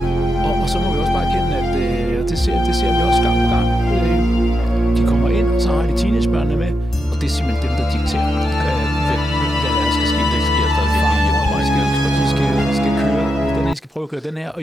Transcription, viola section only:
Already playing: G#3 F4
2.38 F3 F4
3.87 F3 F4
4.63 F3 F4
6.93 E3 D4
11.46 E3 G#3

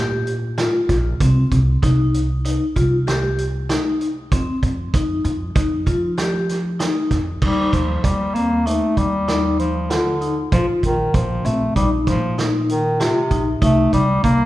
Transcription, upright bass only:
Already playing: A#2
0.89 A#1
1.20 C2
1.51 C2
1.83 C2
2.76 C2
4.32 F2
4.63 F2
4.94 F2
5.24 F2
5.56 F2
5.87 F3
7.11 F2
7.42 D#2
7.73 D#2
8.04 D#2
8.97 D#2
10.52 A#1
10.83 A#1
11.14 A#1
11.45 A#1
11.76 A#1
12.07 A#2
13.31 A#1
13.62 C2
13.93 C2
14.24 C2

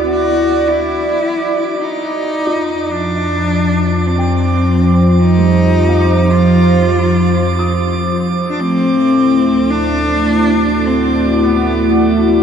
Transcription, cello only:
Already playing: B3
0.11 F#4
0.68 E4
1.79 D#4
2.90 D4
4.06 C4
5.19 D#4
6.30 F4
8.50 D4
8.60 C4
9.70 D4
10.86 C4
11.43 B3
11.99 A3

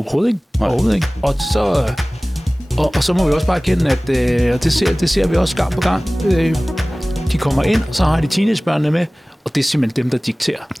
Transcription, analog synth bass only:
0.79 B1
1.27 F#1
1.75 B1
2.23 B1
2.71 B1
3.19 F#1
3.67 B1
4.15 B1
4.63 B1
5.11 F#1
5.59 B1
6.07 B1
6.55 B1
7.03 F#1
7.51 B1
7.99 B1

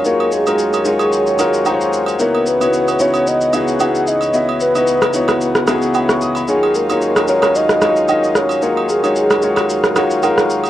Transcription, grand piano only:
Already playing: G#3 D#4 F4 F#4 G#4 A#4 C#5
0.05 G#3 D#4 F4 F#4 C#5
0.46 G#3 D#4 F4 F#4 A#4
0.85 G#3 D#4 F4 F#4 C#5
1.39 G#3 D#4 F4 F#4 A#4 F#5
1.65 G#3 D#4 F4 F#4 C5 A#5
1.74 C#5
2.19 B3 D#4 E4 F#4 C#5
2.60 B3 D#4 E4 F#4 C#5
2.99 B3 D#4 E4 F#4 C#5
3.53 B3 D#4 E4 F#4 G#4
3.80 B3 D#4 E4 F#4 G#4
4.33 B3 E4 F#4 D#5 E5
4.75 B3 D#4 E4 F#4 D#5
5.14 B3 D#4 E4 F#4 C#5
5.67 B3 D#4 E4 F#4 G#4
5.95 B5
6.10 C#6
6.22 D#6
6.36 B5
6.48 G#3 D#4 F4 F#4 C#5
6.89 G#3 D#4 F4 F#4 C#5
7.28 G#3 D#4 F4 F#4 A#4
7.82 G#3 D#4 F4 F#4 C#5
8.08 G#3 D#4 F4 F#4 D#5
8.62 G#3 D#4 F4 F#4 C#5
9.03 G#3 D#4 F4 F#4 C#5
9.42 G#3 D#4 F4 F#4 C#5
9.96 G#3 D#4 F4 F#4 C#5
10.22 G#3 D#4 F4 F#4 A#4

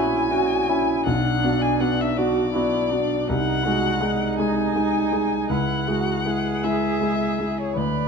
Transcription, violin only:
Already playing: G#5
1.06 F#5
1.62 G#5
1.80 F#5
2.01 E5
2.17 D5
3.28 F#5
4.39 G#5
5.50 F#5
6.63 E5
7.59 C#5
7.77 D5

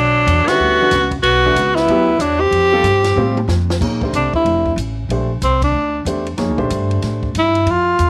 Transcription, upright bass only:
Already playing: B1
0.27 E2
0.47 muted upright bass stroke
0.59 D2
0.91 C#2
1.23 B1
1.55 C#2
1.87 D2
2.19 E2
2.51 F2
2.83 G2
3.17 A2
3.48 F2
3.80 A#1
4.13 C2
4.33 muted upright bass stroke
4.45 F1
4.76 A1
5.09 A#1
5.42 C2
5.72 D2
6.05 E2
6.38 F2
6.49 D2
6.60 A#1
6.70 G2
7.03 A2
7.34 G2
7.66 F2
7.99 E2

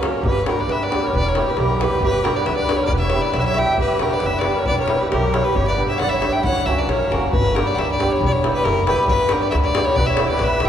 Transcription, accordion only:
0.00 A#4
0.21 G4
0.46 F#4
0.58 B4
0.69 B4
0.81 B4
1.01 A#4
1.12 B4
1.23 A#4
1.45 G4
1.56 G4
1.80 G4
2.00 G4
2.23 F#4
2.35 B4
2.47 B4
2.58 B4
2.82 A#4
2.92 B4
3.02 C#5
3.24 B4
3.36 B4
3.41 C#5
3.46 C#5
3.56 E5
3.79 G4
4.02 F#4
4.11 B4
4.22 B4
4.35 B4
4.55 A#4
4.67 B4
4.78 A#4
5.02 G4
5.09 G4
5.32 A#4
5.46 G4
5.56 G4
5.69 B4
5.90 C#5
6.00 D5
6.12 C#5
6.35 E5
6.47 C#5
6.68 C#5
6.80 B4
6.91 A#4
7.13 F#4
9.97 B4
10.07 C#5
10.31 B4
10.42 B4
10.62 E5

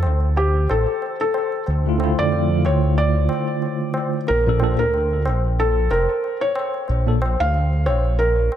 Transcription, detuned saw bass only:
0.05 D2
0.70 A1
1.68 D2
2.19 F2
2.66 D2
4.30 A#1
4.79 D2
5.27 A#1
5.91 F1
6.89 A#1
7.40 D2
7.87 A#1

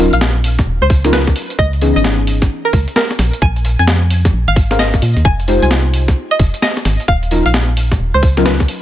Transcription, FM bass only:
Already playing: D#1
0.13 A#1
0.67 D#1
0.82 C#2
1.59 C#2
1.96 G#1
2.73 C#2
3.19 A#1
3.42 A#1
3.79 F2
4.33 A#1
4.48 G#1
5.02 A#2
5.17 D#2
5.25 F1
5.62 C2
6.40 F1
6.85 G#1
7.08 D#1
7.46 A#1
8.00 D#1
8.14 C#2

